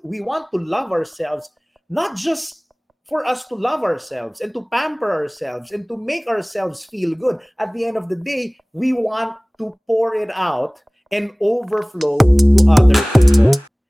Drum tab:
HH |x-----------x-----------x-----------x-----------x-----------x---x---x---x-----------x-----------|x-----------x-----------x-----------x-----------x-----------x-----------x-----------x-----------|x-----------x-----------x-----------x-----------x-----------x---x---x---x-----------x-----------|x-----------x-----------x--x--x--x--x-----------x-----------x--x--x--x--x-----------x-----------|
CP |------------------------------------------------------------------------------------------------|------------------------------------------------------------------------------------------------|------------------------------------------------------------------------------------------------|------------------------------------------------------------------------------------------------|
BD |------------------------------------------------------------------------------------------------|------------------------------------------------------------------------------------------------|------------------------------------------------------------------------------------------------|------------------------------------------------------------------------------------------------|

HH |x-----------x-----------x-----------x-----------x-----------x---x---x---x-----------x-----------|x-----------x-----------x-----------x-----------x-----------x-----------x-----------x-----------|x-----------x-----------x-----------x-----------x-----------x---x---x---x-----------x-----------|x-----------x-----------x--x--x--x--x-----------x-----------x--x--x--x--x-----------x-----------|
CP |------------------------------------------------------------------------------------------------|------------------------------------------------------------------------------------------------|------------------------------------------------------------------------------------------------|------------------------------------------------------------------------------------------------|
BD |------------------------------------------------------------------------------------------------|------------------------------------------------------------------------------------------------|------------------------------------------------------------------------------------------------|------------------------------------------------------------------------------------------------|

HH |x-----------x-----------x-----------x-----------x-----------x---x---x---x-----------x-----------|
CP |------------------------------------------------x-----------------------------------------------|
BD |o-----------------------------------o-----------------------o-----------------------------------|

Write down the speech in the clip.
We want to love ourselves, not just for us to love ourselves and to pamper ourselves and to make ourselves feel good. At the end of the day, we want to pour it out and overflow to other people.